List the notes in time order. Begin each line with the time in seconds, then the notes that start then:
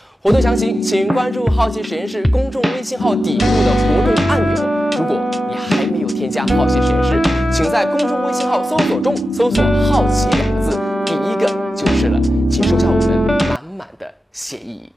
0.29 G3 A3, kick, closed hi-hat
0.34 B3 D4
0.38 F#4
1.09 snare, closed hi-hat
1.47 kick
1.84 closed hi-hat
2.25 kick, closed hi-hat
2.64 snare, closed hi-hat
3.00 G3 A3 B3 D4
3.05 F#4
3.36 G3 A3, closed hi-hat, crash
3.40 G1 B3 D4
3.46 F#4
3.78 shaker
4.06 E4
4.17 F#1, snare, closed hi-hat
4.56 D4, shaker
4.92 B3, closed hi-hat
5.33 closed hi-hat, shaker
5.69 G3 A3 B3 D4, snare, closed hi-hat
5.74 F#4
6.08 shaker
6.44 G3 B3, closed hi-hat
6.49 C2 B3 D4
6.54 E4
6.86 shaker
7.13 E4
7.24 B1, snare, closed hi-hat
7.63 D4, shaker
7.99 closed hi-hat
8.03 B3
8.40 closed hi-hat, shaker
8.77 G3 B3 C4 D4, snare, closed hi-hat
8.82 E4
9.16 shaker
9.51 G3 A3, closed hi-hat
9.56 G1 B3 D4
9.61 F#4
9.93 B3, shaker
10.32 F#1 A3, snare, closed hi-hat
10.71 G3, shaker
11.07 closed hi-hat
11.48 closed hi-hat, shaker
11.85 C2 G3 A#3 C4 D4, snare, closed hi-hat
11.90 E4
12.24 shaker
12.59 G3 G#3 A3, closed hi-hat
12.64 F1 A3 C4 E4
12.69 F4
13.01 shaker
13.29 D4
13.40 E1, snare, closed hi-hat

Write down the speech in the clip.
活动详情请关注好奇实验室公众微信号底部的活动按钮。如果你还没有添加好奇实验室，请在公众微信号搜索中搜索“好奇”两个字，第一个就是了。请收下我们满满的谢意。